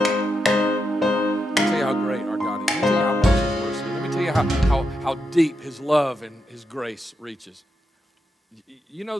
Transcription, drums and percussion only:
0.05 finger snap
0.46 finger snap
1.57 finger snap
2.68 finger snap
3.24 kick, ride
4.35 mid tom
4.50 floor tom
4.63 kick

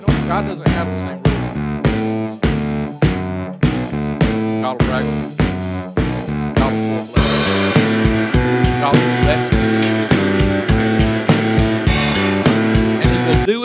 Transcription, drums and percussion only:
0.08 kick, snare, open hi-hat
0.66 kick, snare, open hi-hat
1.25 kick, snare, open hi-hat
1.85 kick, snare, open hi-hat
2.43 kick, snare, open hi-hat
3.02 kick, snare, open hi-hat
3.63 kick, snare, open hi-hat
4.21 kick, snare, open hi-hat
4.80 kick, snare, open hi-hat
5.39 kick, snare, open hi-hat
5.97 kick, snare, open hi-hat
6.56 kick, snare, open hi-hat
7.16 kick, crash
7.47 ride
7.75 snare, ride
8.05 kick, ride
8.34 kick, ride
8.64 kick, ride
8.94 snare, ride
9.23 kick, ride
9.52 kick, ride
9.82 ride
10.11 snare, ride
10.39 kick, ride
10.69 kick, ride
10.99 kick, ride
11.29 snare, ride
11.58 kick, ride
11.87 kick, crash
12.15 ride
12.46 snare, ride
12.75 kick, ride
13.04 kick, ride
13.33 kick, ride

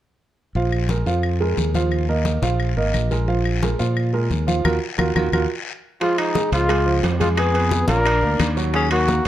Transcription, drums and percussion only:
0.55 high conga, long guiro
0.72 high conga, claves
0.89 high conga, short guiro
1.06 high conga, short guiro
1.23 high conga, long guiro, claves
1.40 high conga
1.57 high conga, short guiro
1.74 high conga, short guiro
1.91 high conga, long guiro, claves
2.08 high conga
2.25 high conga, short guiro
2.43 high conga, short guiro
2.60 high conga, long guiro, claves
2.77 high conga
2.94 high conga, short guiro, claves
3.11 high conga, short guiro
3.28 high conga, long guiro
3.45 high conga, claves
3.62 high conga, short guiro
3.79 high conga, short guiro
3.97 high conga, long guiro, claves
4.14 high conga
4.31 high conga, short guiro
4.48 high conga, short guiro
4.65 high conga, long guiro, claves
4.99 high conga, long guiro, claves
5.16 high conga, long guiro, claves
5.33 high conga, long guiro, claves
6.01 high bongo, high conga, high timbale, long guiro
6.18 high bongo, high conga, high timbale, claves
6.35 high bongo, high conga, short guiro
6.53 high bongo, high conga, high timbale, short guiro
6.69 high bongo, high conga, high timbale, long guiro, claves
6.86 high bongo, high conga
7.03 high bongo, low bongo, high conga, high timbale, low timbale, short guiro
7.20 high conga, high timbale, short guiro
7.37 high bongo, high timbale, long guiro, claves
7.54 high bongo, high conga, high timbale
7.71 high bongo, high conga, short guiro
7.88 high bongo, high conga, high timbale, short guiro
8.05 high bongo, high timbale, long guiro, claves
8.23 high bongo, high conga
8.40 high bongo, low bongo, high conga, high timbale, short guiro, claves
8.57 short guiro
8.74 high bongo, high conga, high timbale, long guiro
8.91 high bongo, high conga, high timbale, claves
9.08 high bongo, high conga, short guiro

